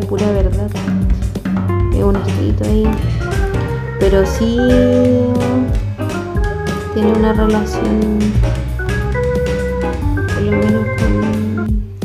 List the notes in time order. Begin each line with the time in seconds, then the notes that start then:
0.17 snare
0.40 kick
0.52 kick, hi-hat pedal
0.75 snare
0.87 high tom
1.10 kick
1.22 kick, hi-hat pedal
1.45 high tom
1.56 floor tom
1.80 kick
1.92 kick, hi-hat pedal
2.14 floor tom
2.27 snare
2.50 kick
2.62 snare, hi-hat pedal
2.84 D#3 G3 C4 D4, kick
2.96 D#2, kick, crash
3.09 snare
3.19 D#2 F4, snare
3.31 F2 G4, kick, snare, hi-hat pedal, ride
3.54 D#3 G3 C4 D4 A#4, kick, ride
3.66 C2
3.87 A#4
4.00 D#2, kick, snare, hi-hat pedal, ride
4.23 A#3 C#4 G#4 C5
4.33 F2 C5, kick, ride
4.56 F2 G4
4.70 G2 G#4, kick, snare, hi-hat pedal, ride
4.92 snare, ride
5.05 A2, kick, ride
5.39 B2 A3 C#4 G4 B4, kick, snare, hi-hat pedal, ride
5.51 A2
5.62 G2
5.75 G#2, kick, ride
5.98 G3 C4 D#4
6.09 G2, kick, snare, hi-hat pedal, ride
6.14 F4
6.37 G#4
6.44 D#2, kick, ride
6.67 G#4, snare, ride
6.79 F2, hi-hat pedal
7.02 F#3 A#3 E4 G4, ride
7.14 F#2, kick, ride
7.19 A#4
7.41 E4
7.49 E2, kick, snare, hi-hat pedal, ride
7.54 F#4
7.61 C#2
7.72 A#1 F#3 A#3 E4 G4, ride
7.84 C2, kick, ride
8.19 A#1, kick, snare, hi-hat pedal, ride
8.32 snare
8.43 F#3 G#3 D#4, snare, ride
8.54 B1, kick, ride
8.79 F#4
8.89 C#2 G#4, kick, snare, hi-hat pedal, ride
9.00 B1
9.12 G#1 B4, ride
9.23 D#2, kick, ride
9.46 B4, snare, ride
9.58 F#2, hi-hat pedal
9.81 F3 C4 D#4 G#4, ride
9.93 F2, kick, ride
10.17 G4
10.28 D#2 G#4, kick, snare, hi-hat pedal, ride
10.52 G#3 C4 D4 C5
10.62 A#2, kick, ride
10.86 C5
10.97 G#2, kick, snare, hi-hat pedal, ride
11.21 D#3 G3 C4 D4, snare
11.32 G2, kick, ride
11.58 F4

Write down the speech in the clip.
pura verdad. Es un escrito ahí. Pero sí tiene una relación, por lo menos con,